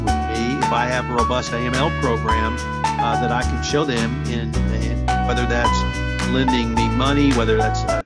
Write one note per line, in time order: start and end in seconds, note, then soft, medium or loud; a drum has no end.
0.07 1.15 D2 loud
0.07 0.35 D3 medium
0.07 0.36 A3 loud
0.07 0.35 E4 loud
0.07 0.34 F#4 loud
0.07 0.60 F#4 medium
0.07 0.65 F#5 medium
0.07 shaker loud
0.21 shaker soft
0.35 0.62 A3 soft
0.35 0.63 E4 medium
0.35 0.63 F#4 medium
0.35 shaker medium
0.50 shaker soft
0.63 1.19 D3 medium
0.63 1.18 A3 medium
0.63 1.19 E4 medium
0.63 1.21 F#4 medium
0.63 1.15 A4 medium
0.63 1.21 A5 loud
0.63 clap medium
0.63 shaker loud
0.77 shaker soft
0.91 shaker medium
1.18 1.45 D2 loud
1.18 1.47 D3 medium
1.18 1.47 A3 medium
1.18 1.48 E4 medium
1.18 1.47 F#4 medium
1.18 2.26 C#5 loud
1.18 2.34 C#6 loud
1.18 shaker loud
1.33 shaker soft
1.46 2.26 D2 loud
1.46 1.74 A3 soft
1.46 1.74 E4 medium
1.46 1.74 F#4 medium
1.46 shaker medium
1.60 shaker soft
1.74 2.02 D3 medium
1.74 2.03 A3 medium
1.74 2.02 E4 medium
1.74 2.01 F#4 medium
1.74 clap medium
1.74 shaker loud
2.02 2.30 A3 medium
2.02 2.30 E4 medium
2.02 2.31 F#4 medium
2.02 shaker medium
2.16 shaker soft
2.29 3.38 D2 loud
2.29 2.59 D3 medium
2.29 2.59 A3 medium
2.29 2.58 E4 medium
2.29 2.57 F#4 loud
2.29 2.81 B4 medium
2.29 2.87 B5 loud
2.29 shaker medium
2.44 shaker soft
2.58 2.86 A3 soft
2.58 2.87 E4 medium
2.58 2.87 F#4 medium
2.58 shaker medium
2.72 shaker soft
2.84 3.41 D3 medium
2.84 3.42 A3 medium
2.84 2.97 A4 medium
2.84 3.00 A5 loud
2.84 clap medium
2.84 shaker medium
2.88 3.43 E4 medium
2.88 3.44 F#4 medium
2.98 3.11 G#4 medium
2.98 3.12 G#5 medium
2.98 shaker soft
3.12 4.21 F#4 medium
3.12 4.21 F#5 medium
3.12 shaker medium
3.29 shaker soft
3.42 3.68 D2 loud
3.42 3.70 D3 medium
3.42 3.71 A3 medium
3.42 3.70 E4 medium
3.42 3.69 F#4 medium
3.42 shaker medium
3.56 shaker soft
3.69 4.49 D2 loud
3.69 3.97 A3 soft
3.69 3.98 E4 medium
3.69 3.98 F#4 medium
3.69 shaker medium
3.83 shaker soft
3.97 4.26 D3 medium
3.97 4.26 A3 loud
3.97 4.25 E4 loud
3.97 4.25 F#4 loud
3.97 clap medium
3.97 shaker loud
4.25 4.54 A3 medium
4.25 4.54 E4 medium
4.25 4.54 F#4 medium
4.25 shaker medium
4.53 5.61 B1 loud
4.53 4.82 B2 medium
4.53 4.82 F#3 loud
4.53 4.82 B3 loud
4.53 4.82 D4 loud
4.53 4.81 F#4 loud
4.53 shaker medium
4.67 shaker soft
4.81 5.09 B3 medium
4.81 5.09 D4 medium
4.81 5.10 F#4 medium
4.81 shaker medium
4.96 shaker soft
5.08 5.65 B2 medium
5.08 5.65 F#3 medium
5.08 5.66 B3 medium
5.08 5.66 D4 medium
5.08 5.61 F#4 medium
5.08 5.66 F#4 medium
5.08 5.66 F#5 loud
5.08 clap medium
5.08 shaker medium
5.24 shaker soft
5.37 shaker medium
5.64 5.92 B1 loud
5.64 5.93 F#3 medium
5.64 5.94 B3 medium
5.64 5.93 D4 medium
5.64 5.92 F#4 medium
5.64 6.44 B4 loud
5.64 6.44 B5 loud
5.64 shaker loud
5.80 shaker soft
5.93 6.73 B1 medium
5.93 6.20 B3 soft
5.93 6.20 D4 medium
5.93 6.21 F#4 medium
5.93 shaker medium
6.08 shaker soft
6.20 6.49 B2 medium
6.20 6.49 F#3 medium
6.20 6.49 B3 medium
6.20 6.49 D4 loud
6.20 6.48 F#4 medium
6.20 clap loud
6.20 shaker loud
6.47 6.77 B3 medium
6.47 6.77 D4 medium
6.47 6.77 F#4 medium
6.47 6.74 A4 medium
6.47 6.74 A5 medium
6.47 shaker medium
6.63 shaker soft
6.76 7.84 A1 loud
6.76 7.05 A2 medium
6.76 7.05 E3 medium
6.76 7.05 B3 medium
6.76 7.06 C#4 loud
6.76 7.04 E4 loud
6.76 7.56 A4 loud
6.76 7.56 A5 medium
6.76 shaker medium
6.91 shaker soft
7.05 7.33 B3 soft
7.05 7.33 C#4 medium
7.05 7.33 E4 medium
7.05 shaker medium
7.19 shaker soft
7.32 7.89 A2 medium
7.32 7.87 E3 medium
7.32 7.88 B3 medium
7.32 7.89 C#4 medium
7.32 7.90 E4 loud
7.32 clap loud
7.32 shaker loud
7.48 shaker soft
7.59 7.86 F#4 medium
7.59 7.89 F#5 medium
7.59 shaker medium
7.88 8.01 A1 loud
7.88 8.01 E3 medium
7.88 8.01 B3 medium
7.88 8.01 C#4 medium
7.88 8.01 E4 medium
7.88 8.01 E5 medium
7.88 shaker loud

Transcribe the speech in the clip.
with me if I have a robust AML program uh, that I can show them in, in, whether that's lending me money, whether that's uh,